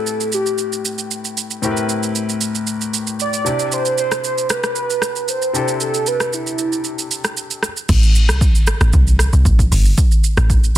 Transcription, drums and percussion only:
0.07 shaker medium
0.20 shaker soft
0.32 shaker medium
0.46 shaker soft
0.58 shaker medium
0.73 shaker medium
0.85 shaker medium
0.98 shaker medium
1.11 shaker medium
1.25 shaker medium
1.37 shaker medium
1.51 shaker medium
1.63 shaker medium
1.77 shaker medium
1.89 shaker medium
2.03 shaker medium
2.15 shaker medium
2.29 shaker medium
2.41 shaker medium
2.55 shaker medium
2.67 shaker medium
2.81 shaker medium
2.94 shaker medium
3.07 shaker medium
3.20 shaker medium
3.33 shaker medium
3.46 shaker medium
3.59 shaker medium
3.72 shaker medium
3.85 shaker medium
3.98 shaker medium
4.12 cross-stick medium
4.12 shaker medium
4.24 shaker medium
4.38 shaker medium
4.50 cross-stick loud
4.50 shaker medium
4.64 cross-stick medium
4.64 shaker soft
4.76 shaker medium
4.90 shaker medium
5.02 cross-stick medium
5.02 shaker medium
5.16 shaker medium
5.28 shaker medium
5.42 shaker medium
5.55 shaker loud
5.68 shaker medium
5.80 shaker medium
5.94 shaker medium
6.07 shaker medium
6.20 cross-stick medium
6.20 shaker medium
6.33 shaker medium
6.47 shaker soft
6.58 shaker medium
6.72 shaker soft
6.84 shaker medium
6.99 shaker medium
7.11 shaker medium
7.24 cross-stick medium
7.24 shaker medium
7.37 shaker medium
7.51 shaker medium
7.63 cross-stick medium
7.63 shaker medium
7.77 shaker medium
7.89 kick loud
7.89 crash loud
7.89 shaker medium
8.03 shaker medium
8.15 shaker medium
8.29 cross-stick medium
8.29 shaker medium
8.41 kick loud
8.41 shaker medium
8.55 shaker medium
8.67 cross-stick loud
8.67 shaker medium
8.81 cross-stick loud
8.81 shaker medium
8.93 kick loud
8.93 shaker medium
9.07 shaker medium
9.19 cross-stick loud
9.19 shaker medium
9.33 shaker medium
9.45 kick medium
9.45 shaker medium
9.59 kick medium
9.59 shaker medium
9.72 open hi-hat medium
9.72 shaker loud
9.85 shaker medium
9.98 kick loud
9.98 shaker medium
10.11 shaker medium
10.24 shaker medium
10.37 cross-stick medium
10.37 shaker medium
10.50 kick loud
10.50 shaker medium
10.64 shaker medium

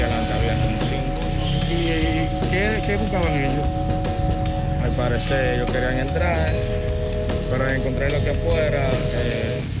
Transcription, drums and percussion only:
0.00 crash medium
0.40 kick medium
0.40 ride medium
0.64 ride soft
0.81 snare loud
0.81 ride medium
1.22 ride medium
1.61 ride medium
1.86 ride soft
2.01 kick medium
2.01 ride medium
2.42 snare loud
2.42 open hi-hat medium
2.68 snare soft
2.83 ride medium
3.07 ride soft
3.23 kick loud
3.23 ride medium
3.48 snare soft
3.63 kick medium
3.63 ride medium
3.89 snare soft
4.04 snare loud
4.04 ride medium
4.30 snare soft
4.45 ride medium
4.85 kick loud
4.85 ride medium
5.27 ride medium
5.67 snare loud
5.67 ride medium
6.08 ride medium
6.32 snare soft
6.48 kick loud
6.48 ride medium
6.88 kick medium
6.88 ride medium
7.12 ride soft
7.29 snare loud
7.29 ride medium
7.69 ride medium
8.09 ride medium
8.34 ride soft
8.50 kick medium
8.50 ride medium
8.91 snare loud
8.91 open hi-hat medium
9.16 snare soft
9.31 ride medium

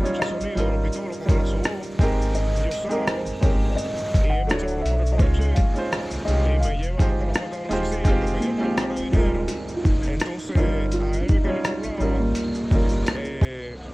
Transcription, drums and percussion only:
0.05 shaker soft
0.22 cross-stick loud
0.22 shaker medium
0.41 shaker medium
0.57 closed hi-hat medium
0.57 shaker soft
0.92 shaker medium
1.12 shaker soft
1.29 kick medium
1.29 closed hi-hat medium
1.29 shaker soft
1.64 cross-stick loud
1.64 shaker medium
1.83 shaker soft
1.99 kick loud
1.99 closed hi-hat medium
1.99 shaker soft
2.22 shaker soft
2.35 shaker medium
2.56 shaker soft
2.71 closed hi-hat medium
2.71 shaker soft
2.91 shaker soft
3.07 cross-stick loud
3.07 shaker medium
3.26 shaker medium
3.43 kick medium
3.43 closed hi-hat medium
3.43 shaker soft
3.78 shaker medium
3.97 shaker soft
4.14 kick medium
4.14 closed hi-hat medium
4.14 shaker soft
4.49 cross-stick loud
4.49 shaker medium
4.68 shaker soft
4.86 closed hi-hat medium
4.86 shaker soft
5.06 shaker soft
5.19 kick loud
5.19 shaker medium
5.41 shaker soft
5.56 kick medium
5.56 closed hi-hat medium
5.56 shaker medium
5.76 shaker soft
5.92 cross-stick loud
5.92 shaker medium
6.11 shaker medium
6.28 closed hi-hat medium
6.28 shaker soft
6.63 shaker medium
6.83 shaker soft
6.99 kick medium
6.99 closed hi-hat medium
6.99 shaker soft
7.34 cross-stick loud
7.34 shaker medium
7.53 shaker soft
7.71 closed hi-hat medium
7.71 shaker soft
7.92 shaker soft
8.05 kick loud
8.05 closed hi-hat medium
8.05 shaker medium
8.26 shaker soft
8.42 shaker medium
8.78 cross-stick loud
8.78 closed hi-hat medium
8.78 shaker medium
8.96 shaker medium
9.13 kick medium
9.13 shaker soft
9.48 closed hi-hat medium
9.48 shaker medium
9.68 shaker soft
9.85 kick medium
9.85 shaker soft
10.03 shaker soft
10.20 cross-stick loud
10.20 closed hi-hat medium
10.20 shaker medium
10.39 shaker soft
10.55 kick loud
10.55 shaker soft
10.92 closed hi-hat medium
10.92 shaker medium
11.13 shaker soft
11.28 kick loud
11.28 shaker soft
11.65 cross-stick loud
11.65 closed hi-hat medium
11.65 shaker medium
11.83 shaker medium
12.00 shaker soft
12.35 closed hi-hat medium
12.35 shaker medium
12.54 shaker soft
12.71 kick medium
12.71 shaker soft
12.89 shaker soft
13.06 cross-stick loud
13.06 closed hi-hat medium
13.06 shaker medium
13.25 shaker soft
13.41 kick loud

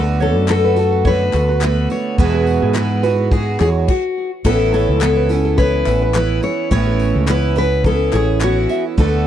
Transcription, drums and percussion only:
0.20 tambourine medium
0.48 clap medium
0.77 tambourine medium
1.05 kick loud
1.33 clap medium
1.33 tambourine medium
1.61 clap medium
1.90 tambourine medium
2.18 kick loud
2.47 tambourine medium
2.74 clap medium
2.74 clap loud
3.03 tambourine medium
3.31 kick loud
3.60 clap medium
3.60 tambourine medium
3.88 kick loud
3.88 crash medium
4.45 kick loud
4.45 crash medium
4.73 tambourine medium
5.01 clap medium
5.01 clap loud
5.30 tambourine medium
5.58 kick loud
5.86 clap medium
5.86 tambourine medium
6.14 clap medium
6.14 clap loud
6.43 tambourine medium
6.71 kick loud
6.99 tambourine medium
7.27 clap medium
7.27 clap loud
7.56 tambourine medium
7.84 kick loud
8.13 clap medium
8.13 tambourine medium
8.41 clap medium
8.41 clap loud
8.69 tambourine medium
8.98 kick loud

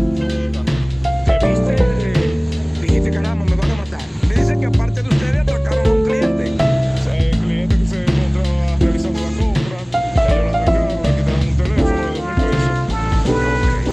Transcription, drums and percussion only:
0.17 closed hi-hat soft
0.30 closed hi-hat medium
0.54 closed hi-hat medium
0.67 snare medium
0.67 closed hi-hat medium
0.90 closed hi-hat soft
1.04 closed hi-hat medium
1.27 kick medium
1.27 closed hi-hat soft
1.40 closed hi-hat medium
1.77 kick loud
1.77 closed hi-hat medium
2.00 closed hi-hat soft
2.15 snare loud
2.15 closed hi-hat loud
2.52 closed hi-hat medium
2.75 closed hi-hat soft
2.88 kick loud
2.88 closed hi-hat medium
3.12 closed hi-hat soft
3.24 closed hi-hat medium
3.48 kick medium
3.48 closed hi-hat medium
3.62 snare medium
3.62 closed hi-hat medium
3.86 closed hi-hat soft
3.99 closed hi-hat medium
4.23 kick loud
4.23 closed hi-hat medium
4.36 kick medium
4.36 closed hi-hat medium
4.74 kick loud
4.74 closed hi-hat medium
4.97 closed hi-hat soft
5.11 snare loud
5.11 closed hi-hat loud
5.33 kick medium
5.48 closed hi-hat medium
5.72 closed hi-hat medium
5.85 kick loud
5.85 closed hi-hat medium
6.10 closed hi-hat soft
6.22 closed hi-hat medium
6.46 closed hi-hat medium
6.59 snare medium
6.59 closed hi-hat medium
6.83 closed hi-hat soft
6.97 closed hi-hat medium
7.20 kick medium
7.20 closed hi-hat medium
7.33 closed hi-hat medium
7.70 kick loud
7.70 closed hi-hat medium
7.93 closed hi-hat soft
8.07 snare loud
8.07 closed hi-hat loud
8.45 closed hi-hat medium
8.68 closed hi-hat medium
8.81 kick loud
8.81 closed hi-hat medium
9.05 closed hi-hat soft
9.18 closed hi-hat medium
9.40 kick medium
9.40 closed hi-hat medium
9.55 snare medium
9.55 closed hi-hat medium
9.78 closed hi-hat soft
9.92 closed hi-hat medium
10.16 kick loud
10.16 closed hi-hat soft
10.28 kick medium
10.28 closed hi-hat loud
10.53 closed hi-hat soft
10.67 kick loud
10.67 closed hi-hat medium
10.90 closed hi-hat soft
11.05 snare medium
11.05 closed hi-hat loud
11.28 snare medium
11.28 closed hi-hat soft
11.41 closed hi-hat medium
11.41 mid tom loud
11.65 closed hi-hat medium
11.65 floor tom medium
11.78 kick loud
11.78 closed hi-hat medium
12.03 closed hi-hat soft
12.15 closed hi-hat medium
12.37 kick medium
12.37 closed hi-hat soft
12.52 snare medium
12.52 closed hi-hat medium
12.76 closed hi-hat soft
12.90 closed hi-hat medium
13.12 kick medium
13.12 closed hi-hat soft
13.26 closed hi-hat medium
13.63 kick medium
13.63 closed hi-hat medium
13.86 closed hi-hat soft

